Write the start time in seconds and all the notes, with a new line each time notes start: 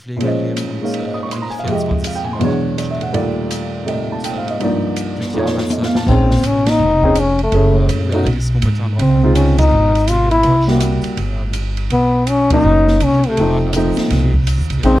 0.16 A#2 F3 G#3
0.20 C#4, ride
0.25 C5 D#5
0.57 hi-hat pedal, ride
0.81 G#3 A#3 D#4 C#5 F5
0.94 ride
1.14 D#6
1.23 C#6
1.31 C6, hi-hat pedal, ride
1.42 A#5
1.50 G#5
1.59 F5
1.64 F2 C3, ride
1.69 G#3 G4
1.75 D#5
1.91 kick
2.04 F5, hi-hat pedal, ride
2.15 G5
2.24 G#5
2.33 C6
2.40 E2 B2 F#3 G#3, ride
2.44 D4 C#5
2.78 D5, hi-hat pedal, ride
2.90 E5
3.01 F#5, ride
3.13 D#2 A#2 G3 A3 F4 D5, ride
3.51 hi-hat pedal, ride
3.85 C3 A3 G4 D#5, ride
4.12 A5
4.24 G5, hi-hat pedal, ride
4.37 F5
4.48 D#5, ride
4.59 C2 G2 F3 A#3, ride
4.64 D#4 D5
4.96 hi-hat pedal, ride
5.20 snare
5.34 F2 F3 A3 D#4
5.38 C#5
5.46 snare
5.58 snare
5.70 D#5, hi-hat pedal, high tom
5.82 F5, snare
5.95 A5, snare
6.06 A#1 C4 C#4 D#4 G#4, kick, crash
6.31 snare
6.43 A1 C#4, hi-hat pedal, ride
6.66 D#4, snare, ride
6.79 F1
7.03 C4 C#4 D#4 G#4, kick
7.15 hi-hat pedal, ride
7.20 C#4
7.39 ride
7.44 A3
7.52 F#1 A3 C#4 E4 G#4, ride
7.88 F#2, hi-hat pedal, ride
8.12 A3 C#4 D#4 F#4, ride
8.26 B1, ride
8.62 G#2, hi-hat pedal, ride
8.99 C#2 C4, ride
9.23 G#3 C4 D#4 F4
9.35 C#4, hi-hat pedal, ride
9.58 D#4, kick, ride
9.71 G#1
9.95 ride
10.08 F4, hi-hat pedal, ride
10.31 E4, ride
10.43 C2, ride
10.67 G3 A#3 E4 F#4, snare
10.80 hi-hat pedal, ride
11.04 muted upright bass stroke, ride
11.17 G1, ride
11.53 hi-hat pedal, ride
11.77 ride
11.90 B1 B3, ride
12.27 C#4, hi-hat pedal, ride
12.50 F#3 A#3 C#4 D#4, kick, ride
12.64 F#1
12.88 snare
13.00 C2, hi-hat pedal, ride
13.04 C#4
13.23 ride
13.28 A3
13.37 F1 F3 A3 C4 D#4, ride
13.73 F3 A3 C4, hi-hat pedal, ride
13.77 D#4
13.97 muted upright bass stroke, snare, ride
14.10 C2, snare, ride
14.34 kick
14.47 hi-hat pedal, ride
14.58 D#2
14.70 C2, ride
14.83 A#1 C#3 G#3 C4 D#4, ride